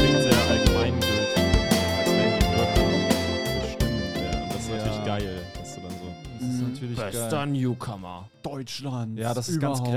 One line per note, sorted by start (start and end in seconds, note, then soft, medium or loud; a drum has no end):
0.00 0.22 D3 loud
0.00 0.64 D3 medium
0.00 0.68 D3 medium
0.00 0.48 A3 medium
0.00 0.64 A3 medium
0.00 0.49 C4 medium
0.00 6.20 C4 medium
0.00 0.49 D4 medium
0.00 0.49 F4 medium
0.00 0.64 F4 medium
0.00 0.30 G4 medium
0.00 0.31 C5 medium
0.00 0.50 C5 medium
0.15 0.24 D4 medium
0.32 0.57 E2 medium
0.32 0.81 C5 loud
0.32 snare loud
0.32 closed hi-hat loud
0.32 tambourine medium
0.48 0.65 A3 medium
0.48 0.65 C4 medium
0.48 0.67 D4 medium
0.48 0.59 D4 medium
0.48 0.65 F4 medium
0.48 0.66 C5 medium
0.66 1.17 F2 loud
0.66 3.77 F3 medium
0.66 1.22 A3 medium
0.66 1.22 C4 medium
0.66 1.22 F4 medium
0.66 3.77 G4 medium
0.66 1.22 G4 medium
0.66 3.77 A4 loud
0.66 1.23 C5 medium
0.66 muted clean electric guitar stroke soft
0.66 kick loud
0.66 closed hi-hat medium
0.84 0.94 C4 medium
1.01 1.38 C5 loud
1.01 closed hi-hat medium
1.19 muted clean electric guitar stroke soft
1.36 1.61 F2 loud
1.36 1.46 G3 medium
1.36 1.80 A3 medium
1.36 1.80 C4 medium
1.36 1.80 F4 medium
1.36 1.81 G4 medium
1.36 1.81 D5 medium
1.36 2.37 E5 loud
1.36 closed hi-hat medium
1.54 1.64 A3 medium
1.54 kick medium
1.71 1.96 F2 loud
1.71 1.82 G3 medium
1.71 snare loud
1.71 closed hi-hat medium
1.71 tambourine medium
1.88 closed hi-hat medium
2.06 2.31 F3 loud
2.06 2.50 A3 medium
2.06 2.50 C4 medium
2.06 2.50 F4 medium
2.06 2.50 G4 medium
2.06 2.50 C5 medium
2.06 muted clean electric guitar stroke soft
2.06 closed hi-hat medium
2.24 2.34 A3 medium
2.41 2.66 F2 loud
2.41 2.74 F5 loud
2.41 kick loud
2.41 closed hi-hat medium
2.58 2.69 C4 medium
2.58 closed hi-hat medium
2.76 3.01 F3 loud
2.76 3.09 A3 medium
2.76 3.09 C4 medium
2.76 3.09 F4 medium
2.76 3.09 G4 medium
2.76 3.09 C5 medium
2.76 3.10 E5 loud
2.76 muted clean electric guitar stroke soft
2.76 kick medium
2.76 closed hi-hat medium
2.93 3.03 D4 medium
3.11 3.36 F2 loud
3.11 3.21 C4 medium
3.11 3.60 E5 loud
3.11 snare loud
3.11 closed hi-hat loud
3.11 tambourine medium
3.28 3.61 A3 medium
3.28 3.61 C4 medium
3.28 3.61 F4 medium
3.28 3.61 G4 medium
3.28 3.61 C5 medium
3.46 3.71 C2 loud
3.46 muted clean electric guitar stroke soft
3.46 closed hi-hat medium
3.63 3.73 A3 medium
3.80 4.06 D2 loud
3.80 6.22 D3 medium
3.80 4.81 D3 medium
3.80 4.02 A3 medium
3.80 6.22 A3 medium
3.80 4.02 C4 medium
3.80 4.02 D4 medium
3.80 6.22 F4 medium
3.80 4.03 F4 medium
3.80 4.03 C5 medium
3.80 4.16 D5 loud
3.80 kick loud
3.80 closed hi-hat medium
3.98 muted clean electric guitar stroke soft
4.15 4.41 D2 loud
4.15 4.25 G3 medium
4.15 4.59 A3 medium
4.15 4.59 C4 medium
4.15 4.59 D4 medium
4.15 4.59 F4 medium
4.15 4.59 C5 medium
4.15 5.16 F5 loud
4.15 closed hi-hat medium
4.33 4.43 A3 medium
4.33 kick medium
4.50 4.75 D2 loud
4.50 4.60 G3 medium
4.50 snare loud
4.50 closed hi-hat loud
4.50 tambourine medium
4.84 5.10 D3 loud
4.84 5.29 A3 medium
4.84 5.29 C4 medium
4.84 5.29 D4 medium
4.84 5.29 F4 medium
4.84 5.29 G4 medium
4.84 muted clean electric guitar stroke soft
4.84 kick medium
4.84 closed hi-hat medium
5.03 5.13 A3 medium
5.20 5.45 D2 loud
5.20 5.55 D5 loud
5.20 kick loud
5.20 closed hi-hat medium
5.37 5.48 C4 medium
5.37 closed hi-hat medium
5.54 5.80 D3 loud
5.54 5.87 A3 medium
5.54 5.88 C4 medium
5.54 5.88 D4 medium
5.54 5.88 F4 medium
5.54 5.88 C5 medium
5.54 6.63 F5 loud
5.54 muted clean electric guitar stroke soft
5.54 kick medium
5.54 closed hi-hat medium
5.72 5.82 D4 medium
5.90 6.15 E2 medium
5.90 snare loud
5.90 closed hi-hat loud
5.90 tambourine medium
6.06 6.22 A3 medium
6.06 6.23 C4 medium
6.06 6.24 D4 medium
6.06 6.17 D4 medium
6.06 6.23 F4 medium
6.06 6.24 C5 medium
6.23 6.75 F2 loud
6.23 7.97 F3 medium
6.23 6.80 A3 medium
6.23 6.80 C4 medium
6.23 9.35 C4 medium
6.23 6.80 F4 medium
6.23 6.80 G4 medium
6.23 7.97 G4 medium
6.23 7.97 A4 medium
6.23 6.81 C5 medium
6.23 muted clean electric guitar stroke soft
6.23 kick loud
6.23 crash medium
6.42 6.52 C4 medium
6.60 6.95 A4 loud
6.60 closed hi-hat medium
6.77 muted clean electric guitar stroke soft
6.93 7.20 F1 loud
6.93 7.05 G3 medium
6.93 7.38 A3 medium
6.93 7.38 C4 medium
6.93 7.38 F4 medium
6.93 7.38 G4 medium
6.93 7.38 C5 medium
6.93 7.63 C5 loud
6.93 closed hi-hat medium
7.12 7.22 A3 medium
7.12 kick medium
7.29 7.55 F1 loud
7.29 7.39 G3 medium
7.29 snare loud
7.29 closed hi-hat loud
7.29 tambourine medium
7.64 7.90 F2 loud
7.64 7.99 A3 medium
7.64 7.99 C4 medium
7.64 7.99 F4 medium
7.64 7.99 G4 medium
7.64 8.65 C5 medium
7.64 7.98 C5 medium
7.64 muted clean electric guitar stroke soft
7.64 closed hi-hat medium
7.82 7.92 A3 medium
7.98 8.24 A1 loud
7.98 9.00 A2 medium
7.98 9.37 A3 medium
7.98 8.27 E4 medium
7.98 9.37 E4 medium
7.98 8.27 A4 medium
7.98 8.27 C5 medium
7.98 kick loud
7.98 snare medium
8.16 8.27 C4 medium
8.16 snare medium
8.33 8.59 A2 medium
8.33 8.67 E4 medium
8.33 8.67 A4 medium
8.33 8.67 D5 medium
8.33 muted clean electric guitar stroke soft
8.33 high tom medium
8.51 8.61 D4 medium
8.51 high tom medium
8.69 8.94 A1 medium
8.69 8.79 C4 medium
8.69 mid tom medium
8.86 9.19 E4 medium
8.86 9.19 A4 medium
8.86 9.20 D5 loud
8.86 mid tom medium
9.04 9.29 G1 loud
9.04 muted clean electric guitar stroke soft
9.04 floor tom loud
9.21 9.32 A3 medium
9.21 floor tom loud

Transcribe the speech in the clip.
klingt sehr allgemeingültig und als wenn die Ja. wirklich bestimmen, wer. Und das ist Ja. natürlich geil, dass du dann so. Das ist Mhm. natürlich geil. Newcomer. Deutschland. Ja, das ist ganz überhaupt.